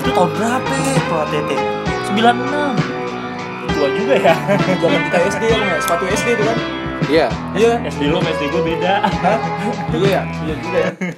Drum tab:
HH |x-x-x-x-x-x-|x-x-x-x-x-x-|x-x-x-x-x-x-|x-x-x-------|
SD |------o-----|------o-----|------o-----|------oo--o-|
BD |o-----------|o-----------|o-----------|o---o----o-o|

HH |x-x-x-x-x-x-|x-x-x-x-x-x-|
SD |------o-----|------o-----|
BD |o----o---o--|o----o---o--|